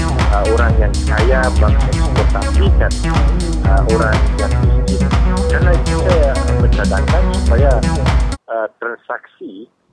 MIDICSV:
0, 0, Header, 1, 5, 480
1, 0, Start_track
1, 0, Key_signature, 4, "minor"
1, 0, Tempo, 491803
1, 1641, Time_signature, 4, 2, 24, 8
1, 8170, End_track
2, 0, Start_track
2, 0, Title_t, "Analog synth pad"
2, 0, Program_c, 0, 89
2, 0, Note_on_c, 0, 59, 73
2, 0, Note_on_c, 0, 63, 77
2, 3560, Note_on_c, 0, 71, 73
2, 3585, Note_off_c, 0, 63, 0
2, 7399, Note_on_c, 0, 61, 74
2, 7425, Note_off_c, 0, 71, 0
2, 8170, Note_off_c, 0, 59, 0
2, 8170, Note_off_c, 0, 61, 0
2, 8170, End_track
3, 0, Start_track
3, 0, Title_t, "Acid bass"
3, 0, Program_c, 1, 38
3, 82, Note_on_c, 1, 47, 102
3, 200, Note_on_c, 1, 49, 83
3, 215, Note_off_c, 1, 47, 0
3, 268, Note_off_c, 1, 49, 0
3, 440, Note_on_c, 1, 61, 75
3, 508, Note_off_c, 1, 61, 0
3, 563, Note_on_c, 1, 37, 100
3, 803, Note_on_c, 1, 49, 77
3, 818, Note_off_c, 1, 37, 0
3, 868, Note_off_c, 1, 49, 0
3, 1043, Note_on_c, 1, 49, 76
3, 1108, Note_off_c, 1, 49, 0
3, 1284, Note_on_c, 1, 54, 73
3, 1400, Note_on_c, 1, 56, 78
3, 1415, Note_off_c, 1, 54, 0
3, 1441, Note_off_c, 1, 56, 0
3, 1523, Note_on_c, 1, 37, 104
3, 1620, Note_off_c, 1, 37, 0
3, 1641, Note_on_c, 1, 49, 101
3, 1763, Note_on_c, 1, 47, 99
3, 1778, Note_off_c, 1, 49, 0
3, 1828, Note_off_c, 1, 47, 0
3, 1881, Note_on_c, 1, 52, 100
3, 2003, Note_on_c, 1, 47, 97
3, 2018, Note_off_c, 1, 52, 0
3, 2121, Note_on_c, 1, 49, 81
3, 2135, Note_off_c, 1, 47, 0
3, 2188, Note_off_c, 1, 49, 0
3, 2361, Note_on_c, 1, 61, 75
3, 2428, Note_off_c, 1, 61, 0
3, 2483, Note_on_c, 1, 37, 103
3, 2724, Note_on_c, 1, 49, 77
3, 2738, Note_off_c, 1, 37, 0
3, 2788, Note_off_c, 1, 49, 0
3, 2963, Note_on_c, 1, 52, 99
3, 3080, Note_on_c, 1, 49, 80
3, 3094, Note_off_c, 1, 52, 0
3, 3203, Note_on_c, 1, 54, 97
3, 3218, Note_off_c, 1, 49, 0
3, 3320, Note_on_c, 1, 52, 75
3, 3335, Note_off_c, 1, 54, 0
3, 3443, Note_on_c, 1, 51, 76
3, 3458, Note_off_c, 1, 52, 0
3, 3540, Note_off_c, 1, 51, 0
3, 3561, Note_on_c, 1, 49, 104
3, 3684, Note_on_c, 1, 47, 97
3, 3698, Note_off_c, 1, 49, 0
3, 3748, Note_off_c, 1, 47, 0
3, 3802, Note_on_c, 1, 52, 101
3, 3924, Note_on_c, 1, 47, 98
3, 3939, Note_off_c, 1, 52, 0
3, 4042, Note_on_c, 1, 49, 83
3, 4056, Note_off_c, 1, 47, 0
3, 4109, Note_off_c, 1, 49, 0
3, 4282, Note_on_c, 1, 61, 77
3, 4349, Note_off_c, 1, 61, 0
3, 4404, Note_on_c, 1, 47, 78
3, 4644, Note_on_c, 1, 49, 78
3, 4659, Note_off_c, 1, 47, 0
3, 4708, Note_off_c, 1, 49, 0
3, 4884, Note_on_c, 1, 49, 76
3, 4948, Note_off_c, 1, 49, 0
3, 5124, Note_on_c, 1, 54, 77
3, 5242, Note_on_c, 1, 56, 76
3, 5257, Note_off_c, 1, 54, 0
3, 5282, Note_off_c, 1, 56, 0
3, 5364, Note_on_c, 1, 37, 105
3, 5461, Note_off_c, 1, 37, 0
3, 5482, Note_on_c, 1, 49, 100
3, 5605, Note_on_c, 1, 47, 101
3, 5620, Note_off_c, 1, 49, 0
3, 5669, Note_off_c, 1, 47, 0
3, 5722, Note_on_c, 1, 52, 100
3, 5844, Note_on_c, 1, 47, 100
3, 5859, Note_off_c, 1, 52, 0
3, 5962, Note_on_c, 1, 49, 83
3, 5977, Note_off_c, 1, 47, 0
3, 6029, Note_off_c, 1, 49, 0
3, 6202, Note_on_c, 1, 61, 74
3, 6269, Note_off_c, 1, 61, 0
3, 6324, Note_on_c, 1, 47, 75
3, 6564, Note_on_c, 1, 49, 77
3, 6579, Note_off_c, 1, 47, 0
3, 6628, Note_off_c, 1, 49, 0
3, 6804, Note_on_c, 1, 49, 75
3, 6868, Note_off_c, 1, 49, 0
3, 7043, Note_on_c, 1, 54, 74
3, 7161, Note_on_c, 1, 56, 75
3, 7176, Note_off_c, 1, 54, 0
3, 7201, Note_off_c, 1, 56, 0
3, 7283, Note_on_c, 1, 37, 101
3, 7380, Note_off_c, 1, 37, 0
3, 7401, Note_on_c, 1, 49, 102
3, 7523, Note_on_c, 1, 47, 101
3, 7538, Note_off_c, 1, 49, 0
3, 7588, Note_off_c, 1, 47, 0
3, 7640, Note_on_c, 1, 52, 103
3, 7762, Note_on_c, 1, 47, 99
3, 7777, Note_off_c, 1, 52, 0
3, 7880, Note_on_c, 1, 49, 79
3, 7895, Note_off_c, 1, 47, 0
3, 7948, Note_off_c, 1, 49, 0
3, 8119, Note_on_c, 1, 61, 78
3, 8170, Note_off_c, 1, 61, 0
3, 8170, End_track
4, 0, Start_track
4, 0, Title_t, "Sub bass"
4, 0, Program_c, 2, 38
4, 82, Note_on_c, 2, 37, 97
4, 277, Note_off_c, 2, 37, 0
4, 439, Note_on_c, 2, 37, 100
4, 636, Note_off_c, 2, 37, 0
4, 920, Note_on_c, 2, 37, 87
4, 1117, Note_off_c, 2, 37, 0
4, 1400, Note_on_c, 2, 37, 89
4, 1597, Note_off_c, 2, 37, 0
4, 1880, Note_on_c, 2, 37, 101
4, 1980, Note_off_c, 2, 37, 0
4, 2002, Note_on_c, 2, 37, 99
4, 2197, Note_off_c, 2, 37, 0
4, 2360, Note_on_c, 2, 37, 102
4, 2557, Note_off_c, 2, 37, 0
4, 2840, Note_on_c, 2, 32, 97
4, 3037, Note_off_c, 2, 32, 0
4, 3320, Note_on_c, 2, 32, 96
4, 3517, Note_off_c, 2, 32, 0
4, 3801, Note_on_c, 2, 37, 101
4, 3900, Note_off_c, 2, 37, 0
4, 3923, Note_on_c, 2, 37, 100
4, 4118, Note_off_c, 2, 37, 0
4, 4281, Note_on_c, 2, 37, 107
4, 4477, Note_off_c, 2, 37, 0
4, 4761, Note_on_c, 2, 37, 87
4, 4957, Note_off_c, 2, 37, 0
4, 5241, Note_on_c, 2, 37, 89
4, 5437, Note_off_c, 2, 37, 0
4, 5721, Note_on_c, 2, 37, 104
4, 5820, Note_off_c, 2, 37, 0
4, 5844, Note_on_c, 2, 37, 100
4, 6038, Note_off_c, 2, 37, 0
4, 6201, Note_on_c, 2, 37, 104
4, 6397, Note_off_c, 2, 37, 0
4, 6680, Note_on_c, 2, 37, 88
4, 6877, Note_off_c, 2, 37, 0
4, 7160, Note_on_c, 2, 37, 88
4, 7357, Note_off_c, 2, 37, 0
4, 7641, Note_on_c, 2, 37, 98
4, 7740, Note_off_c, 2, 37, 0
4, 7763, Note_on_c, 2, 37, 104
4, 7957, Note_off_c, 2, 37, 0
4, 8120, Note_on_c, 2, 37, 102
4, 8170, Note_off_c, 2, 37, 0
4, 8170, End_track
5, 0, Start_track
5, 0, Title_t, "Drums"
5, 82, Note_on_c, 9, 42, 62
5, 180, Note_off_c, 9, 42, 0
5, 196, Note_on_c, 9, 39, 123
5, 200, Note_on_c, 9, 36, 119
5, 293, Note_off_c, 9, 39, 0
5, 298, Note_off_c, 9, 36, 0
5, 322, Note_on_c, 9, 42, 51
5, 420, Note_off_c, 9, 42, 0
5, 440, Note_on_c, 9, 46, 111
5, 537, Note_off_c, 9, 46, 0
5, 562, Note_on_c, 9, 42, 60
5, 659, Note_off_c, 9, 42, 0
5, 680, Note_on_c, 9, 36, 120
5, 778, Note_off_c, 9, 36, 0
5, 919, Note_on_c, 9, 46, 102
5, 1017, Note_off_c, 9, 46, 0
5, 1042, Note_on_c, 9, 42, 61
5, 1140, Note_off_c, 9, 42, 0
5, 1156, Note_on_c, 9, 39, 117
5, 1160, Note_on_c, 9, 36, 118
5, 1254, Note_off_c, 9, 39, 0
5, 1258, Note_off_c, 9, 36, 0
5, 1400, Note_on_c, 9, 46, 110
5, 1498, Note_off_c, 9, 46, 0
5, 1522, Note_on_c, 9, 42, 62
5, 1620, Note_off_c, 9, 42, 0
5, 1641, Note_on_c, 9, 36, 125
5, 1738, Note_off_c, 9, 36, 0
5, 1759, Note_on_c, 9, 39, 36
5, 1762, Note_on_c, 9, 42, 52
5, 1856, Note_off_c, 9, 39, 0
5, 1860, Note_off_c, 9, 42, 0
5, 1880, Note_on_c, 9, 36, 62
5, 1880, Note_on_c, 9, 46, 105
5, 1977, Note_off_c, 9, 46, 0
5, 1978, Note_off_c, 9, 36, 0
5, 2003, Note_on_c, 9, 42, 62
5, 2100, Note_off_c, 9, 42, 0
5, 2116, Note_on_c, 9, 39, 112
5, 2120, Note_on_c, 9, 36, 116
5, 2214, Note_off_c, 9, 39, 0
5, 2218, Note_off_c, 9, 36, 0
5, 2243, Note_on_c, 9, 42, 49
5, 2340, Note_off_c, 9, 42, 0
5, 2360, Note_on_c, 9, 46, 110
5, 2458, Note_off_c, 9, 46, 0
5, 2483, Note_on_c, 9, 42, 58
5, 2580, Note_off_c, 9, 42, 0
5, 2601, Note_on_c, 9, 36, 121
5, 2698, Note_off_c, 9, 36, 0
5, 2840, Note_on_c, 9, 46, 107
5, 2938, Note_off_c, 9, 46, 0
5, 2963, Note_on_c, 9, 42, 64
5, 3060, Note_off_c, 9, 42, 0
5, 3076, Note_on_c, 9, 39, 111
5, 3081, Note_on_c, 9, 36, 118
5, 3174, Note_off_c, 9, 39, 0
5, 3178, Note_off_c, 9, 36, 0
5, 3203, Note_on_c, 9, 42, 34
5, 3301, Note_off_c, 9, 42, 0
5, 3321, Note_on_c, 9, 46, 108
5, 3418, Note_off_c, 9, 46, 0
5, 3443, Note_on_c, 9, 42, 60
5, 3541, Note_off_c, 9, 42, 0
5, 3561, Note_on_c, 9, 36, 120
5, 3658, Note_off_c, 9, 36, 0
5, 3683, Note_on_c, 9, 42, 51
5, 3780, Note_off_c, 9, 42, 0
5, 3800, Note_on_c, 9, 46, 101
5, 3800, Note_on_c, 9, 64, 76
5, 3898, Note_off_c, 9, 46, 0
5, 3898, Note_off_c, 9, 64, 0
5, 3923, Note_on_c, 9, 42, 63
5, 4020, Note_off_c, 9, 42, 0
5, 4036, Note_on_c, 9, 39, 111
5, 4041, Note_on_c, 9, 36, 116
5, 4134, Note_off_c, 9, 39, 0
5, 4138, Note_off_c, 9, 36, 0
5, 4163, Note_on_c, 9, 42, 49
5, 4260, Note_off_c, 9, 42, 0
5, 4280, Note_on_c, 9, 46, 106
5, 4378, Note_off_c, 9, 46, 0
5, 4403, Note_on_c, 9, 42, 58
5, 4500, Note_off_c, 9, 42, 0
5, 4521, Note_on_c, 9, 36, 111
5, 4619, Note_off_c, 9, 36, 0
5, 4761, Note_on_c, 9, 46, 104
5, 4761, Note_on_c, 9, 64, 85
5, 4858, Note_off_c, 9, 46, 0
5, 4858, Note_off_c, 9, 64, 0
5, 4883, Note_on_c, 9, 42, 60
5, 4883, Note_on_c, 9, 64, 86
5, 4981, Note_off_c, 9, 42, 0
5, 4981, Note_off_c, 9, 64, 0
5, 4997, Note_on_c, 9, 39, 109
5, 5001, Note_on_c, 9, 36, 117
5, 5095, Note_off_c, 9, 39, 0
5, 5099, Note_off_c, 9, 36, 0
5, 5241, Note_on_c, 9, 46, 105
5, 5338, Note_off_c, 9, 46, 0
5, 5364, Note_on_c, 9, 42, 60
5, 5461, Note_off_c, 9, 42, 0
5, 5481, Note_on_c, 9, 36, 116
5, 5579, Note_off_c, 9, 36, 0
5, 5600, Note_on_c, 9, 39, 35
5, 5603, Note_on_c, 9, 42, 52
5, 5697, Note_off_c, 9, 39, 0
5, 5701, Note_off_c, 9, 42, 0
5, 5721, Note_on_c, 9, 46, 97
5, 5818, Note_off_c, 9, 46, 0
5, 5843, Note_on_c, 9, 42, 65
5, 5941, Note_off_c, 9, 42, 0
5, 5957, Note_on_c, 9, 39, 114
5, 5961, Note_on_c, 9, 36, 107
5, 6054, Note_off_c, 9, 39, 0
5, 6059, Note_off_c, 9, 36, 0
5, 6083, Note_on_c, 9, 42, 50
5, 6180, Note_off_c, 9, 42, 0
5, 6201, Note_on_c, 9, 46, 105
5, 6298, Note_off_c, 9, 46, 0
5, 6323, Note_on_c, 9, 42, 61
5, 6421, Note_off_c, 9, 42, 0
5, 6441, Note_on_c, 9, 36, 117
5, 6539, Note_off_c, 9, 36, 0
5, 6563, Note_on_c, 9, 38, 61
5, 6661, Note_off_c, 9, 38, 0
5, 6681, Note_on_c, 9, 46, 98
5, 6681, Note_on_c, 9, 64, 85
5, 6778, Note_off_c, 9, 46, 0
5, 6778, Note_off_c, 9, 64, 0
5, 6803, Note_on_c, 9, 42, 65
5, 6901, Note_off_c, 9, 42, 0
5, 6917, Note_on_c, 9, 39, 107
5, 6921, Note_on_c, 9, 36, 114
5, 7015, Note_off_c, 9, 39, 0
5, 7019, Note_off_c, 9, 36, 0
5, 7161, Note_on_c, 9, 46, 99
5, 7258, Note_off_c, 9, 46, 0
5, 7283, Note_on_c, 9, 42, 64
5, 7381, Note_off_c, 9, 42, 0
5, 7401, Note_on_c, 9, 36, 113
5, 7499, Note_off_c, 9, 36, 0
5, 7524, Note_on_c, 9, 42, 55
5, 7621, Note_off_c, 9, 42, 0
5, 7641, Note_on_c, 9, 46, 98
5, 7641, Note_on_c, 9, 64, 79
5, 7739, Note_off_c, 9, 46, 0
5, 7739, Note_off_c, 9, 64, 0
5, 7763, Note_on_c, 9, 42, 68
5, 7861, Note_off_c, 9, 42, 0
5, 7877, Note_on_c, 9, 39, 117
5, 7881, Note_on_c, 9, 36, 107
5, 7975, Note_off_c, 9, 39, 0
5, 7978, Note_off_c, 9, 36, 0
5, 8003, Note_on_c, 9, 42, 51
5, 8101, Note_off_c, 9, 42, 0
5, 8121, Note_on_c, 9, 46, 99
5, 8170, Note_off_c, 9, 46, 0
5, 8170, End_track
0, 0, End_of_file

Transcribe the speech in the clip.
uh, orang yang kaya mengeksploitasikan uh, orang yang miskin. Karena itu saya mencadangkan supaya uh, transaksi